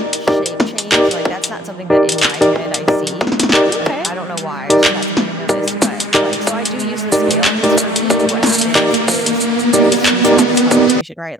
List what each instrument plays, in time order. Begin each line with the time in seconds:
Already playing: riser
0.13 closed hi-hat
0.27 tine electric piano D#4 G4 A#4 D5, kick
0.46 closed hi-hat
0.60 kick, snare
0.78 closed hi-hat
0.92 tine electric piano D#4 G4 A#4 D5, clap
1.11 closed hi-hat
1.25 kick
1.44 closed hi-hat
1.90 tine electric piano D#4 G4 A#4 D5
2.09 closed hi-hat
2.12 closed hi-hat
2.18 closed hi-hat
2.23 clap, closed hi-hat
2.30 closed hi-hat
2.34 closed hi-hat
2.41 tine electric piano D#4 G4 A#4 D5, closed hi-hat
2.56 kick
2.74 closed hi-hat
2.88 tine electric piano D#4 G4 A#4 D5, kick
3.07 closed hi-hat
3.21 kick, snare
3.27 snare
3.32 snare
3.40 snare, closed hi-hat
3.43 snare
3.49 tine electric piano D#4 G4 A#4 D5, snare
3.54 clap
3.72 closed hi-hat
3.86 kick
4.05 closed hi-hat
4.37 closed hi-hat
4.70 tine electric piano D#4 G4 A#4 D5, closed hi-hat
4.84 clap
5.03 closed hi-hat
5.17 snare
5.49 tine electric piano D#4 G4 A#4 D5, kick, shaker
5.68 closed hi-hat, shaker
5.82 kick, snare, shaker
6.00 closed hi-hat, shaker
6.14 tine electric piano D#4 G4 A#4 D5, clap, shaker
6.33 closed hi-hat, shaker
6.47 kick, shaker
6.65 closed hi-hat, shaker
6.79 shaker
6.98 shaker
7.12 tine electric piano D#4 G4 A#4 D5, shaker
7.31 closed hi-hat, shaker
7.45 clap, shaker
7.63 tine electric piano D#4 G4 A#4 D5, closed hi-hat, shaker
7.78 kick, shaker
7.96 closed hi-hat, shaker
8.10 tine electric piano D#4 G4 A#4 D5, kick, shaker
8.19 shaker
8.29 closed hi-hat
8.43 kick, snare, shaker
8.46 shaker
8.49 shaker
8.52 shaker
8.58 closed hi-hat, shaker
8.75 tine electric piano D#4 G4 A#4 D5, clap, shaker
8.94 closed hi-hat, shaker
9.08 kick, shaker
9.11 shaker
9.13 shaker
9.16 shaker
9.19 shaker
9.21 shaker
9.24 closed hi-hat, shaker
9.26 shaker
9.40 shaker
9.59 shaker
9.73 tine electric piano D#4 G4 A#4 D5, shaker
9.92 closed hi-hat, shaker
10.06 clap, shaker
10.24 tine electric piano D#4 G4 A#4 D5, closed hi-hat, shaker
10.38 snare, shaker
10.57 closed hi-hat, shaker
10.71 tine electric piano D#4 G4 A#4 D5, kick, shaker
10.90 closed hi-hat, shaker